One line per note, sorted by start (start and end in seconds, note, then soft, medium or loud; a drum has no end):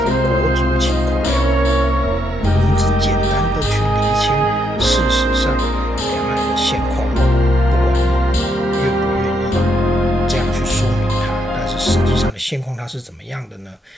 0.03 1.20 C2 medium
0.03 1.20 C3 medium
0.03 1.23 G#3 medium
0.03 1.24 G#3 medium
0.03 1.24 C4 medium
0.03 1.25 F4 medium
0.03 1.25 C5 medium
0.03 tambourine soft
0.09 0.87 C4 medium
0.09 1.22 F4 medium
0.09 1.22 G#4 medium
0.09 0.87 C5 loud
0.85 1.26 D#4 medium
0.85 1.26 D#5 loud
0.85 tambourine medium
1.23 2.00 C2 medium
1.23 2.39 C3 medium
1.23 2.42 A#3 medium
1.23 2.43 A#3 medium
1.23 2.44 C4 medium
1.23 2.43 C#4 medium
1.23 2.43 E4 medium
1.23 2.42 A#4 medium
1.23 2.43 C#5 medium
1.23 tambourine medium
1.29 2.15 C#4 loud
1.29 2.29 E4 medium
1.29 2.29 A#4 medium
1.29 2.15 C#5 loud
1.65 tambourine medium
2.04 2.40 E1 medium
2.40 3.57 F1 loud
2.40 4.74 G#3 medium
2.40 4.76 G#3 medium
2.40 4.75 D#4 medium
2.40 4.76 D#4 medium
2.40 4.76 A#4 medium
2.40 4.76 G5 medium
2.44 3.59 G3 medium
2.44 3.59 A#3 medium
2.44 3.59 D#4 medium
2.44 3.59 G4 medium
2.44 4.78 A#4 medium
2.44 4.76 G5 medium
2.44 tambourine soft
3.23 tambourine medium
3.62 4.36 G#1 medium
3.62 4.80 G#3 loud
3.62 4.78 C4 medium
3.62 4.78 D#4 medium
3.62 4.80 G#4 loud
3.62 tambourine medium
4.02 tambourine medium
4.41 4.77 A1 medium
4.76 5.94 A#1 loud
4.76 5.94 A#2 medium
4.76 7.10 A#3 medium
4.76 7.12 C4 medium
4.76 7.12 D4 medium
4.80 7.13 G#3 medium
4.80 5.60 C4 loud
4.80 7.12 D4 medium
4.80 5.95 F4 medium
4.80 7.13 G#4 medium
4.80 5.95 G#4 medium
4.80 7.12 A#4 medium
4.80 5.60 C5 loud
4.80 7.14 C5 medium
4.80 tambourine soft
5.59 6.00 A#3 medium
5.59 6.00 A#4 medium
5.59 tambourine medium
5.98 6.73 D2 medium
5.98 6.88 G#3 medium
5.98 7.14 C4 medium
5.98 7.14 D4 medium
5.98 6.88 G#4 loud
5.98 tambourine medium
6.37 tambourine medium
6.77 7.13 B1 medium
7.13 8.30 C2 loud
7.13 8.30 C3 medium
7.13 9.48 G3 medium
7.13 9.47 A#3 medium
7.13 9.48 C4 medium
7.13 9.48 F4 medium
7.13 9.48 A#4 medium
7.13 tambourine medium
7.17 8.31 F3 medium
7.17 8.31 A#3 medium
7.17 8.31 F4 medium
7.17 9.49 G4 medium
7.17 9.50 C5 medium
7.95 tambourine medium
8.34 9.09 D#2 medium
8.34 9.54 G3 medium
8.34 9.49 A#3 medium
8.34 9.54 G4 medium
8.34 tambourine medium
8.73 tambourine medium
9.13 9.49 E1 medium
9.49 10.66 F1 loud
9.49 11.84 F3 medium
9.49 11.83 G#3 medium
9.49 11.84 C4 medium
9.49 11.84 D#4 medium
9.49 9.59 G4 medium
9.49 tambourine soft
9.54 11.11 F3 medium
9.54 11.06 G#3 medium
9.54 11.07 C4 medium
9.54 11.85 F4 medium
9.54 11.11 F4 medium
9.54 11.86 C5 medium
9.58 11.87 G#4 medium
10.31 tambourine medium
10.70 11.49 G#1 medium
10.70 tambourine medium
11.09 11.28 C6 medium
11.09 tambourine medium
11.28 11.47 G#5 medium
11.48 11.85 E1 medium
11.48 11.85 F5 medium
11.85 12.30 F1 loud
11.85 12.30 F3 medium
11.85 12.30 G#3 medium
11.85 12.30 C4 medium
11.85 12.30 D#4 medium
11.85 12.30 F4 medium
11.85 12.30 G4 medium
11.85 12.30 C5 medium
11.90 12.30 G3 medium
11.90 12.30 C4 medium
11.90 12.30 D#4 medium
11.90 12.30 G4 medium